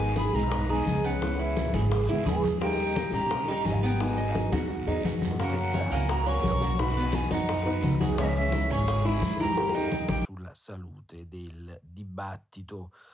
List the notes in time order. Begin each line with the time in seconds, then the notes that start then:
Already playing: G#1 D#3 G#3 B3 D#4 G#4 G#5
0.16 G#4 B5, high bongo, high conga, short guiro
0.33 B1 G#3 B3 D#4 G#4 A#5, high bongo, high conga, short guiro
0.51 B4, muted nylon-string guitar stroke, high bongo, high conga, long guiro
0.69 G#3 B3 D#4 G#4 G#5, high bongo, high conga
0.85 C#2 G#3 B3, high bongo, low bongo, high conga, short guiro
1.04 B3 C#4 F#5, high bongo, short guiro
1.21 C#3 E3 G#3 B3 E4, high bongo, high conga, long guiro
1.39 E4, high conga
1.56 high bongo, high conga, short guiro
1.73 G#1 E3 G#3 B3 E4 G#4, high bongo, high conga, short guiro
1.91 muted nylon-string guitar stroke, high bongo, high conga, long guiro
2.08 C#2 E3 G#3 B3 E4, high bongo, high conga
2.25 D#2 G#3 B3 E4 G#4, high bongo, low bongo, high conga, short guiro
2.44 high bongo, high conga, short guiro
2.60 D#3 G3 A#3 C#4 D#4 G4 G5, high bongo, high conga, long guiro
2.79 high conga
2.95 D#4, high bongo, high conga, short guiro
3.12 A#1 G3 C#4 G4 A#5, high bongo, high conga, short guiro
3.30 A#4, muted nylon-string guitar stroke, high bongo, high conga, long guiro
3.47 G3 C#4 D#4 G4 A#5, high bongo, high conga
3.64 G#1 D#3 G3 C#4 D#4 G4 G#5, high bongo, low bongo, high conga, short guiro
3.83 B3 D#4 G5, high bongo, short guiro
4.00 D#3 F#3 B3 D#4 G#4 G#5, high bongo, high conga, long guiro
4.17 D#4, high conga
4.35 high bongo, high conga, short guiro
4.51 D#2 F#3 B3 D#4 F#4 G#4, high bongo, high conga, short guiro
4.69 muted nylon-string guitar stroke, high bongo, high conga, long guiro
4.86 E2 F#3 B3 D#4 G#4, low bongo, high conga
5.04 F#2 F#3 B3 D#4 F#4 G#4, low bongo, high conga, short guiro
5.22 low bongo, high conga, short guiro
5.39 C#3 F#3 A#3 C#4 F#4 F#5, high bongo, high conga, long guiro
5.57 C#4 F#5, high conga
5.74 F#3 A#3 C#4 F#4, high bongo, high conga, short guiro
5.91 C#2 A#3 E4 G#5, high bongo, high conga, short guiro
6.09 F#4 A#5, muted nylon-string guitar stroke, high bongo, high conga, long guiro
6.26 F#3 A#3 C#4 F#4 A#4 C#6, high bongo, high conga
6.43 B1 F#3 A#3 C#4 F#4, high bongo, low bongo, high conga, short guiro
6.60 F#3 A#3 C#4 F#4, high bongo, high conga, short guiro
6.78 B2 F#3 B3 D#4 F#4 B5, high bongo, high conga, long guiro
6.96 B3, high conga
7.12 F#3 B3 D#4 F#4 G#5, high bongo, high conga, short guiro
7.30 F#2 D#4 F#5, high bongo, high conga, short guiro
7.47 muted nylon-string guitar stroke, high bongo, high conga, long guiro
7.65 F#3 B3 D#4 F#4 B4, high bongo, high conga
7.82 C#2 F#3 B3 D#4 F#4, high bongo, low bongo, high conga, short guiro
8.00 F#3 B3 D#4 F#4 G#4, high bongo, high conga, short guiro
8.18 C#3 E3 G#3 C#4 D#4 E4 E5, high bongo, high conga, long guiro
8.23 B3 D#5
8.28 C#4 E5
8.35 C#4 E5, high conga
8.52 E3 G#3 D#4 E4, high bongo, high conga, short guiro
8.69 G#1 C#4 G#4 C#6, high bongo, high conga, short guiro
8.87 muted nylon-string guitar stroke, high bongo, high conga, long guiro
9.04 E3 G#3 D#4 E4 G#4 B5, high bongo, high conga
9.21 D#2 E3 G#3 D#4 E4, high bongo, low bongo, high conga, short guiro
9.39 E3 G#3 D#4 E4 G4 A#4 A#5, high bongo, high conga, short guiro
9.56 D#3 A#3 D#4 G4, high bongo, high conga, long guiro
9.69 D#4, high bongo
9.74 D#4 G5, high conga
9.81 high bongo
9.91 D#3 A#3 D#4 G4, low bongo, high conga, short guiro
10.08 A#1 D#4 G4 G5, high conga, short guiro
10.14 low bongo